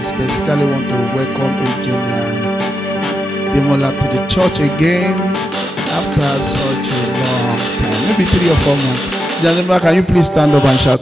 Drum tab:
RD |----------------|----------------|----------------|----------------|
HH |x-x-x-x-x-x-x-x-|x-x-x-x-x-x-x-x-|x-x-x-x-x-x-x-x-|x-x-x-x-x-x-x-x-|
SD |----------------|----------------|----------------|----------------|
T1 |----------------|----------------|----------------|----------------|

RD |x-x-x-x-x-x-x-x-|x-x-x-x-x-x-xxx-|x-x-x-x-x-x-x-x-|----------------|
HH |x-x-x-x-x-x-x-x-|x-x-x-x-x-x-x-x-|x-x-x-x-x-x-x-x-|----------------|
SD |oo--oo-ooo-oo-o-|oo--oo-oo--oo---|ooo-ooooooooo-o-|------------o---|
T1 |----------------|----------------|----------------|-------------o--|